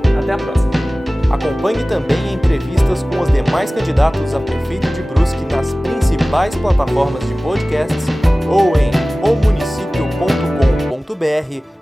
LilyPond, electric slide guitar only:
\new Staff \with { instrumentName = "Electric slide guitar" } { \time 4/4 \key a \dorian \tempo 4 = 88 g'8 g'8 b'8 a'8 g'8 b'8 c''8 a'8 | g'8 g'8 b'8 a'8 g'8 b'8 c''8 a'8 | g'8 g'4 f'8 fis'4 a'4 | \key e \dorian b'8 d''8 e''4 d''8 cis''8 a'4 | }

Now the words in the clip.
Até a próxima! Acompanhe também entrevistas com os demais candidatos a prefeito de Brusque nas principais plataformas de podcasts ou em omunicipio.com.br